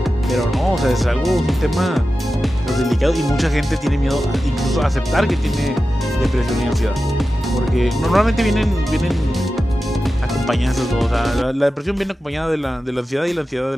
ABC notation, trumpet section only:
X:1
M:4/4
L:1/16
Q:"Swing 16ths" 1/4=126
K:Abmix
V:1 name="Trumpet section"
z8 z e e z4 z | z6 f z4 f3 z2 | z8 z e e z4 z | z2 c4 z8 z2 |
z8 z e e z4 z | z6 f z4 f3 z2 |]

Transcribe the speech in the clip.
Pero no, o sea, es algo, es un tema pues delicado y mucha gente tiene miedo incluso a aceptar que tiene depresión y ansiedad. Porque normalmente vienen, vienen acompañadas esas dos. O sea, la, depresión viene acompañada de la, de la, ansiedad y la ansiedad de